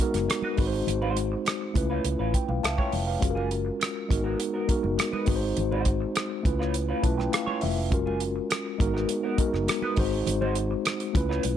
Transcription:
Already playing: A#4
0.00 G#3 B3 D#4 F#4 A#4, muted clean electric guitar stroke, muted conga
0.14 F#1, muted clean electric guitar stroke, cross-stick, closed hi-hat, high conga
0.29 muted clean electric guitar stroke, cross-stick, closed hi-hat
0.42 B3 F#4 B4, high conga
0.57 G#1 G#3 C4 D#4 F#4 B4, muted clean electric guitar stroke, kick, open hi-hat, muted conga, high conga, low conga
0.67 C5
0.73 muted clean electric guitar stroke
0.87 G#1, muted clean electric guitar stroke, closed hi-hat, low conga
1.02 D#4 F#4 C5, high conga
1.16 muted clean electric guitar stroke, closed hi-hat, muted conga
1.32 muted clean electric guitar stroke
1.45 muted clean electric guitar stroke, cross-stick, closed hi-hat, muted conga
1.61 muted clean electric guitar stroke
1.74 C#2 A3 C#4 E4 F4 B4, kick, closed hi-hat, high conga, low conga
1.90 C#4 F4 B4
2.04 C#2, muted clean electric guitar stroke, closed hi-hat, muted conga, high conga
2.19 A1 C#4 F4 B4
2.34 G5, muted clean electric guitar stroke, kick, closed hi-hat, muted conga
2.48 B1 B4 F5, muted clean electric guitar stroke, high conga
2.63 C#2 E5 F5 A5, muted clean electric guitar stroke, cross-stick, closed hi-hat, muted conga
2.78 C#4 F4 C#5 G5, kick, high conga
2.92 F1, muted clean electric guitar stroke, open hi-hat, muted conga, high conga, low conga
3.07 B4 F5, muted clean electric guitar stroke
3.20 F#1 G#3 C#4 F4 F#4 G#4, muted clean electric guitar stroke, kick, closed hi-hat, muted conga, low conga
3.30 A#4
3.35 A#3 F4 G#4, high conga
3.50 muted clean electric guitar stroke, closed hi-hat, muted conga
3.65 muted clean electric guitar stroke
3.80 muted clean electric guitar stroke, cross-stick, closed hi-hat, muted conga
3.94 muted clean electric guitar stroke
4.08 G#1 G#3 B3 D#4 F#4 A#4, kick, closed hi-hat, high conga, low conga
4.24 B3 F#4 A#4
4.39 muted clean electric guitar stroke, closed hi-hat
4.54 B3 F#4 A#4
4.67 G#3 B3 D#4 F#4 A#4, muted clean electric guitar stroke, muted fingered electric bass stroke, kick, closed hi-hat
4.83 F#1, muted clean electric guitar stroke, high conga
4.98 muted clean electric guitar stroke, cross-stick, closed hi-hat
5.13 B3 F#4 B4, high conga
5.25 G#1 G#3 C4 D#4 F#4, muted clean electric guitar stroke, kick, open hi-hat, muted conga, high conga, low conga
5.29 B4
5.35 C5
5.42 muted clean electric guitar stroke
5.57 G#1, muted clean electric guitar stroke, closed hi-hat, muted conga, low conga
5.71 D#4 F#4 C5, high conga
5.85 muted clean electric guitar stroke, kick, closed hi-hat
6.01 muted clean electric guitar stroke
6.15 muted clean electric guitar stroke, cross-stick, closed hi-hat
6.30 muted clean electric guitar stroke
6.43 C#2 A3 C#4 E4 F4 B4, kick, closed hi-hat, muted conga, high conga, low conga
6.59 C#4 F4 B4, cross-stick
6.74 muted clean electric guitar stroke, closed hi-hat
6.89 C#4 F4 B4
7.02 B1 A3 C#4 E4 F4 B4 A5, muted clean electric guitar stroke, kick, closed hi-hat, muted conga
7.18 G5, muted clean electric guitar stroke, cross-stick, high conga
7.32 F5, muted clean electric guitar stroke, cross-stick, closed hi-hat
7.46 C#4 F4 C#5, high conga
7.61 F1 E5, muted clean electric guitar stroke, open hi-hat, high conga, low conga
7.76 muted clean electric guitar stroke
7.90 F#1 G#3 C#4 F4 F#4 A#4, muted clean electric guitar stroke, kick, closed hi-hat, muted conga, low conga
8.06 A#3 F4 G#4, high conga
8.20 muted clean electric guitar stroke, closed hi-hat, muted conga
8.36 muted clean electric guitar stroke
8.50 muted clean electric guitar stroke, cross-stick, closed hi-hat, muted conga
8.65 muted clean electric guitar stroke
8.78 G#1 G#3 B3 D#4 F#4 A#4, kick, closed hi-hat, high conga, low conga
8.94 B3 F#4 A#4, cross-stick
9.09 muted clean electric guitar stroke, closed hi-hat, muted conga
9.23 B3 F#4 A#4
9.37 G#3 B3 D#4 F#4 A#4, muted fingered electric bass stroke, muted clean electric guitar stroke, kick, closed hi-hat
9.53 F#1, muted clean electric guitar stroke, cross-stick, high conga
9.68 muted clean electric guitar stroke, cross-stick, closed hi-hat
9.82 B3 F#4 B4, high conga
9.96 G#1 G#3 C4 D#4 F#4 C5, muted clean electric guitar stroke, kick, open hi-hat, muted conga, high conga, low conga
10.11 muted clean electric guitar stroke
10.27 G#1, muted clean electric guitar stroke, closed hi-hat, muted conga, low conga
10.41 D#4 F#4 C5, high conga
10.55 muted clean electric guitar stroke, closed hi-hat
10.71 muted clean electric guitar stroke
10.85 muted clean electric guitar stroke, cross-stick, closed hi-hat, muted conga
11.00 muted clean electric guitar stroke, closed hi-hat
11.13 C#2 A3 C#4 E4 F4 B4, kick, closed hi-hat, muted conga, high conga, low conga
11.29 C#4 F4 B4, cross-stick
11.43 B1, muted clean electric guitar stroke, closed hi-hat, muted conga, high conga

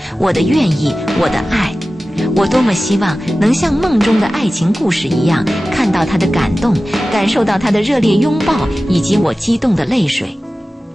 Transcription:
0.33 E3 G#3 B3 D#4 F#4, closed hi-hat
0.54 closed hi-hat
0.71 closed hi-hat
0.90 closed hi-hat
1.08 snare, closed hi-hat
1.26 closed hi-hat
1.63 closed hi-hat
1.82 closed hi-hat
2.00 closed hi-hat
2.17 E3 G#3 B3 D#4 F#4, closed hi-hat
2.36 closed hi-hat
2.54 snare, closed hi-hat
2.73 closed hi-hat
2.91 closed hi-hat
3.09 closed hi-hat
3.26 E3 G#3 B3 D#4 F#4, closed hi-hat
3.46 closed hi-hat
3.64 closed hi-hat
3.83 closed hi-hat
4.01 snare, closed hi-hat
4.19 closed hi-hat
4.56 closed hi-hat
4.75 closed hi-hat
4.93 closed hi-hat
5.09 E3 G#3 B3 D#4 F#4, closed hi-hat
5.30 closed hi-hat
5.47 snare, closed hi-hat
5.66 closed hi-hat
5.84 closed hi-hat
6.02 closed hi-hat
6.19 E3 A3 B3 C#4 G#4, closed hi-hat
6.39 closed hi-hat
6.57 closed hi-hat
6.75 closed hi-hat
6.93 snare, closed hi-hat
7.12 closed hi-hat
7.49 closed hi-hat
7.67 closed hi-hat
7.85 closed hi-hat
8.02 E3 A3 B3 C#4 G#4, closed hi-hat
8.22 closed hi-hat
8.40 snare, closed hi-hat
8.59 closed hi-hat
8.77 closed hi-hat
8.95 closed hi-hat
9.11 E3 A3 B3 C#4 G#4, closed hi-hat

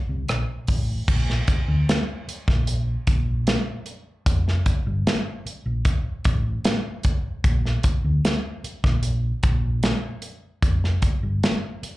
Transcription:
0.09 C2
0.28 A#1, cross-stick, closed hi-hat
0.67 A1, kick, open hi-hat
1.08 A#1, kick, crash
1.30 snare
1.48 kick, closed hi-hat
1.68 D2
1.89 snare, closed hi-hat
2.28 muted fingered electric bass stroke, closed hi-hat
2.48 A#1, kick, snare
2.67 closed hi-hat
3.07 A#1, kick, closed hi-hat
3.47 snare, closed hi-hat
3.86 closed hi-hat
4.26 F1, kick, closed hi-hat
4.48 snare
4.66 kick, closed hi-hat
4.86 G1
5.07 snare, closed hi-hat
5.46 muted fingered electric bass stroke, closed hi-hat
5.66 A#1
5.85 kick, closed hi-hat
6.25 A1, kick, closed hi-hat
6.65 snare, closed hi-hat
7.03 kick, closed hi-hat
7.44 A#1, kick, closed hi-hat
7.65 snare
7.83 kick, closed hi-hat
8.04 D2
8.25 snare, closed hi-hat
8.64 muted fingered electric bass stroke, closed hi-hat
8.84 A#1, kick, snare
9.03 closed hi-hat
9.43 A#1, kick, closed hi-hat
9.83 snare, closed hi-hat
10.22 closed hi-hat
10.62 F1, kick, closed hi-hat
10.84 snare
11.02 kick, closed hi-hat
11.23 G1
11.43 snare, closed hi-hat
11.83 muted fingered electric bass stroke, closed hi-hat

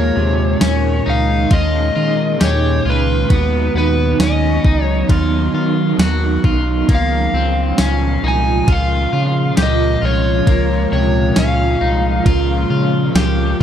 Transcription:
Already playing: D#2 A#2 D#3 G#3 A#3 D#4 G#4 A#4 C#5
0.16 D#2 C3
0.61 D#2 C#4, snare, ride, tambourine
1.06 C#2 D#4 F5
1.50 D#2 G#3 C#4 F4 G#4 D#5, kick, ride
1.55 A#4
1.96 D#3 F4
2.39 D#2 G#3 C#4 G4 G#4, snare, ride, tambourine
2.44 C#5
2.85 C#2 F4
2.90 B4
3.28 D#2 D#3 F#3 B3 D#4, kick, ride
3.32 D#4 F#4
3.75 D#2 B3 B4
4.20 D#2 C#4 D#5, snare, ride, tambourine
4.65 C#2 D#4, kick
4.83 C#5
5.07 D#2 B3 D#4 F4 F#4, kick, ride
5.12 A#4
5.54 D#3 F4
5.97 D#2 B3 D#4 F#4, snare, ride, tambourine
6.01 F#4 A#4
6.44 B1 F4, kick
6.88 C#2 A#2 F3 G#3 A#3 C#4 F4, kick, ride
6.93 F4 A#4 F5
7.33 C#2 C4
7.78 C#2 C#4, snare, ride, tambourine
8.23 C2 D#4
8.28 G#5
8.67 C#2 G#3 C#4 F4, kick, ride
8.72 A#4 F5
9.13 C#3 F4
9.56 C#2 G#3 C#4 F4 G4, snare, ride, tambourine
9.61 A#4 D#5
10.02 C2 F4 C#5
10.46 C#2 F3 G#3 A#3, kick, ride
10.51 F4 A#4
10.91 C#2 C3 C#5
11.36 C#2 C#4 F5, snare, ride, tambourine
11.81 C2 D#4
12.24 C#2 G#3 C#4 F4, kick, ride
12.29 A#4
12.70 C#3 F4
13.13 C#2 G#3 C#4 F4 G4, snare, ride, tambourine
13.18 A#4

